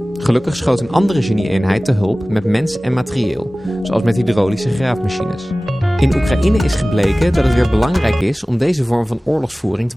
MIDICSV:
0, 0, Header, 1, 6, 480
1, 0, Start_track
1, 0, Key_signature, -5, "major"
1, 0, Tempo, 612245
1, 956, Time_signature, 4, 2, 24, 8
1, 6435, End_track
2, 0, Start_track
2, 0, Title_t, "Clean electric guitar"
2, 0, Program_c, 0, 27
2, 237, Note_on_c, 0, 73, 74
2, 337, Note_off_c, 0, 73, 0
2, 616, Note_on_c, 0, 73, 80
2, 688, Note_off_c, 0, 73, 0
2, 856, Note_on_c, 0, 68, 66
2, 928, Note_off_c, 0, 68, 0
2, 1095, Note_on_c, 0, 75, 70
2, 1196, Note_off_c, 0, 75, 0
2, 1196, Note_on_c, 0, 73, 73
2, 1296, Note_off_c, 0, 73, 0
2, 1436, Note_on_c, 0, 75, 79
2, 1609, Note_off_c, 0, 75, 0
2, 2157, Note_on_c, 0, 73, 76
2, 2257, Note_off_c, 0, 73, 0
2, 2536, Note_on_c, 0, 73, 79
2, 2608, Note_off_c, 0, 73, 0
2, 2776, Note_on_c, 0, 68, 69
2, 2848, Note_off_c, 0, 68, 0
2, 3016, Note_on_c, 0, 75, 69
2, 3088, Note_off_c, 0, 75, 0
2, 3117, Note_on_c, 0, 73, 73
2, 3217, Note_off_c, 0, 73, 0
2, 3356, Note_on_c, 0, 75, 81
2, 3529, Note_off_c, 0, 75, 0
2, 4077, Note_on_c, 0, 73, 71
2, 4177, Note_off_c, 0, 73, 0
2, 4456, Note_on_c, 0, 73, 80
2, 4528, Note_off_c, 0, 73, 0
2, 4696, Note_on_c, 0, 68, 66
2, 4768, Note_off_c, 0, 68, 0
2, 4935, Note_on_c, 0, 75, 76
2, 5036, Note_off_c, 0, 75, 0
2, 5036, Note_on_c, 0, 73, 76
2, 5136, Note_off_c, 0, 73, 0
2, 5276, Note_on_c, 0, 75, 87
2, 5449, Note_off_c, 0, 75, 0
2, 5996, Note_on_c, 0, 73, 80
2, 6096, Note_off_c, 0, 73, 0
2, 6376, Note_on_c, 0, 73, 85
2, 6435, Note_off_c, 0, 73, 0
2, 6435, End_track
3, 0, Start_track
3, 0, Title_t, "Alto saxophone"
3, 0, Program_c, 1, 65
3, 1, Note_on_c, 1, 68, 100
3, 355, Note_off_c, 1, 68, 0
3, 481, Note_on_c, 1, 70, 84
3, 835, Note_off_c, 1, 70, 0
3, 961, Note_on_c, 1, 66, 92
3, 1077, Note_off_c, 1, 66, 0
3, 1340, Note_on_c, 1, 68, 74
3, 1423, Note_off_c, 1, 68, 0
3, 1682, Note_on_c, 1, 66, 76
3, 1797, Note_off_c, 1, 66, 0
3, 1920, Note_on_c, 1, 70, 106
3, 2274, Note_off_c, 1, 70, 0
3, 2401, Note_on_c, 1, 68, 95
3, 2755, Note_off_c, 1, 68, 0
3, 2881, Note_on_c, 1, 66, 96
3, 2997, Note_off_c, 1, 66, 0
3, 3261, Note_on_c, 1, 66, 65
3, 3344, Note_off_c, 1, 66, 0
3, 3602, Note_on_c, 1, 68, 82
3, 3717, Note_off_c, 1, 68, 0
3, 3842, Note_on_c, 1, 66, 87
3, 4195, Note_off_c, 1, 66, 0
3, 4563, Note_on_c, 1, 65, 76
3, 4678, Note_off_c, 1, 65, 0
3, 4802, Note_on_c, 1, 63, 109
3, 4918, Note_off_c, 1, 63, 0
3, 5181, Note_on_c, 1, 65, 75
3, 5264, Note_off_c, 1, 65, 0
3, 5521, Note_on_c, 1, 68, 84
3, 5637, Note_off_c, 1, 68, 0
3, 5762, Note_on_c, 1, 65, 100
3, 6116, Note_off_c, 1, 65, 0
3, 6241, Note_on_c, 1, 68, 93
3, 6435, Note_off_c, 1, 68, 0
3, 6435, End_track
4, 0, Start_track
4, 0, Title_t, "Tine electric piano"
4, 0, Program_c, 2, 4
4, 0, Control_c, 2, 64, 127
4, 0, Note_on_c, 2, 53, 60
4, 0, Note_on_c, 2, 61, 56
4, 0, Note_on_c, 2, 63, 55
4, 0, Note_on_c, 2, 67, 52
4, 0, Note_on_c, 2, 68, 70
4, 675, Note_off_c, 2, 53, 0
4, 681, Note_off_c, 2, 61, 0
4, 688, Note_off_c, 2, 63, 0
4, 696, Note_on_c, 2, 53, 50
4, 709, Note_on_c, 2, 61, 58
4, 720, Note_off_c, 2, 68, 0
4, 722, Note_on_c, 2, 63, 56
4, 727, Control_c, 2, 64, 0
4, 728, Note_off_c, 2, 67, 0
4, 735, Note_on_c, 2, 70, 69
4, 747, Note_on_c, 2, 54, 64
4, 765, Note_off_c, 2, 53, 0
4, 851, Control_c, 2, 64, 127
4, 2601, Note_off_c, 2, 61, 0
4, 2607, Note_off_c, 2, 63, 0
4, 2614, Note_off_c, 2, 70, 0
4, 2620, Note_off_c, 2, 54, 0
4, 2856, Note_on_c, 2, 54, 60
4, 2868, Note_on_c, 2, 61, 57
4, 2882, Note_on_c, 2, 77, 57
4, 2885, Control_c, 2, 64, 0
4, 2895, Note_on_c, 2, 70, 66
4, 3020, Control_c, 2, 64, 127
4, 4754, Note_off_c, 2, 54, 0
4, 4761, Note_off_c, 2, 61, 0
4, 4767, Note_off_c, 2, 77, 0
4, 4774, Note_off_c, 2, 70, 0
4, 4777, Note_on_c, 2, 53, 64
4, 4786, Note_on_c, 2, 56, 62
4, 4796, Note_on_c, 2, 61, 62
4, 4805, Control_c, 2, 64, 0
4, 4806, Note_on_c, 2, 63, 61
4, 4816, Note_on_c, 2, 68, 73
4, 4924, Control_c, 2, 64, 127
4, 6435, Note_off_c, 2, 53, 0
4, 6435, Note_off_c, 2, 56, 0
4, 6435, Note_off_c, 2, 61, 0
4, 6435, Note_off_c, 2, 63, 0
4, 6435, Note_off_c, 2, 68, 0
4, 6435, End_track
5, 0, Start_track
5, 0, Title_t, "Fingered electric bass"
5, 0, Program_c, 3, 33
5, 4796, Note_on_c, 3, 37, 100
5, 5129, Note_off_c, 3, 37, 0
5, 5518, Note_on_c, 3, 39, 94
5, 5728, Note_off_c, 3, 39, 0
5, 5753, Note_on_c, 3, 37, 103
5, 6087, Note_off_c, 3, 37, 0
5, 6235, Note_on_c, 3, 39, 98
5, 6435, Note_off_c, 3, 39, 0
5, 6435, End_track
6, 0, Start_track
6, 0, Title_t, "Drums"
6, 0, Note_on_c, 9, 82, 69
6, 75, Note_off_c, 9, 82, 0
6, 235, Note_on_c, 9, 82, 52
6, 313, Note_off_c, 9, 82, 0
6, 375, Note_on_c, 9, 37, 93
6, 453, Note_off_c, 9, 37, 0
6, 474, Note_on_c, 9, 82, 81
6, 552, Note_off_c, 9, 82, 0
6, 718, Note_on_c, 9, 82, 60
6, 796, Note_off_c, 9, 82, 0
6, 854, Note_on_c, 9, 82, 75
6, 933, Note_off_c, 9, 82, 0
6, 957, Note_on_c, 9, 82, 70
6, 1035, Note_off_c, 9, 82, 0
6, 1199, Note_on_c, 9, 82, 51
6, 1277, Note_off_c, 9, 82, 0
6, 1335, Note_on_c, 9, 37, 111
6, 1336, Note_on_c, 9, 82, 75
6, 1413, Note_off_c, 9, 37, 0
6, 1414, Note_off_c, 9, 82, 0
6, 1437, Note_on_c, 9, 82, 71
6, 1516, Note_off_c, 9, 82, 0
6, 1674, Note_on_c, 9, 82, 53
6, 1677, Note_on_c, 9, 37, 89
6, 1753, Note_off_c, 9, 82, 0
6, 1755, Note_off_c, 9, 37, 0
6, 1815, Note_on_c, 9, 82, 67
6, 1818, Note_on_c, 9, 37, 87
6, 1893, Note_off_c, 9, 82, 0
6, 1896, Note_off_c, 9, 37, 0
6, 1916, Note_on_c, 9, 82, 72
6, 1994, Note_off_c, 9, 82, 0
6, 2155, Note_on_c, 9, 82, 51
6, 2233, Note_off_c, 9, 82, 0
6, 2295, Note_on_c, 9, 37, 91
6, 2296, Note_on_c, 9, 82, 63
6, 2373, Note_off_c, 9, 37, 0
6, 2375, Note_off_c, 9, 82, 0
6, 2394, Note_on_c, 9, 82, 78
6, 2473, Note_off_c, 9, 82, 0
6, 2637, Note_on_c, 9, 82, 59
6, 2715, Note_off_c, 9, 82, 0
6, 2774, Note_on_c, 9, 82, 70
6, 2853, Note_off_c, 9, 82, 0
6, 4316, Note_on_c, 9, 48, 59
6, 4395, Note_off_c, 9, 48, 0
6, 4455, Note_on_c, 9, 47, 59
6, 4533, Note_off_c, 9, 47, 0
6, 4556, Note_on_c, 9, 45, 91
6, 4634, Note_off_c, 9, 45, 0
6, 4695, Note_on_c, 9, 43, 92
6, 4774, Note_off_c, 9, 43, 0
6, 4795, Note_on_c, 9, 36, 115
6, 4796, Note_on_c, 9, 82, 77
6, 4804, Note_on_c, 9, 64, 77
6, 4874, Note_off_c, 9, 36, 0
6, 4874, Note_off_c, 9, 82, 0
6, 4882, Note_off_c, 9, 64, 0
6, 5038, Note_on_c, 9, 82, 56
6, 5040, Note_on_c, 9, 61, 59
6, 5116, Note_off_c, 9, 82, 0
6, 5118, Note_off_c, 9, 61, 0
6, 5174, Note_on_c, 9, 37, 123
6, 5175, Note_on_c, 9, 82, 85
6, 5176, Note_on_c, 9, 36, 99
6, 5179, Note_on_c, 9, 61, 81
6, 5252, Note_off_c, 9, 37, 0
6, 5254, Note_off_c, 9, 82, 0
6, 5255, Note_off_c, 9, 36, 0
6, 5258, Note_off_c, 9, 61, 0
6, 5277, Note_on_c, 9, 82, 76
6, 5284, Note_on_c, 9, 60, 89
6, 5356, Note_off_c, 9, 82, 0
6, 5363, Note_off_c, 9, 60, 0
6, 5514, Note_on_c, 9, 46, 76
6, 5514, Note_on_c, 9, 82, 55
6, 5515, Note_on_c, 9, 45, 96
6, 5516, Note_on_c, 9, 37, 95
6, 5518, Note_on_c, 9, 36, 104
6, 5592, Note_off_c, 9, 46, 0
6, 5592, Note_off_c, 9, 82, 0
6, 5594, Note_off_c, 9, 37, 0
6, 5594, Note_off_c, 9, 45, 0
6, 5596, Note_off_c, 9, 36, 0
6, 5654, Note_on_c, 9, 82, 73
6, 5657, Note_on_c, 9, 37, 95
6, 5660, Note_on_c, 9, 60, 58
6, 5732, Note_off_c, 9, 82, 0
6, 5735, Note_off_c, 9, 37, 0
6, 5739, Note_off_c, 9, 60, 0
6, 5753, Note_on_c, 9, 36, 103
6, 5755, Note_on_c, 9, 82, 76
6, 5761, Note_on_c, 9, 64, 87
6, 5831, Note_off_c, 9, 36, 0
6, 5833, Note_off_c, 9, 82, 0
6, 5839, Note_off_c, 9, 64, 0
6, 5901, Note_on_c, 9, 61, 74
6, 5980, Note_off_c, 9, 61, 0
6, 5994, Note_on_c, 9, 36, 97
6, 5994, Note_on_c, 9, 82, 58
6, 5998, Note_on_c, 9, 60, 53
6, 6072, Note_off_c, 9, 36, 0
6, 6072, Note_off_c, 9, 82, 0
6, 6076, Note_off_c, 9, 60, 0
6, 6135, Note_on_c, 9, 37, 96
6, 6136, Note_on_c, 9, 82, 68
6, 6137, Note_on_c, 9, 61, 75
6, 6213, Note_off_c, 9, 37, 0
6, 6215, Note_off_c, 9, 82, 0
6, 6216, Note_off_c, 9, 61, 0
6, 6234, Note_on_c, 9, 82, 92
6, 6236, Note_on_c, 9, 39, 90
6, 6237, Note_on_c, 9, 60, 83
6, 6312, Note_off_c, 9, 82, 0
6, 6315, Note_off_c, 9, 39, 0
6, 6316, Note_off_c, 9, 60, 0
6, 6435, End_track
0, 0, End_of_file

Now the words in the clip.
Gelukkig schoot een andere genie-eenheid te hulp met mens en materieel, zoals met hydraulische graafmachines. In Oekraïne is gebleken dat het weer belangrijk is om deze vorm van oorlogsvoering te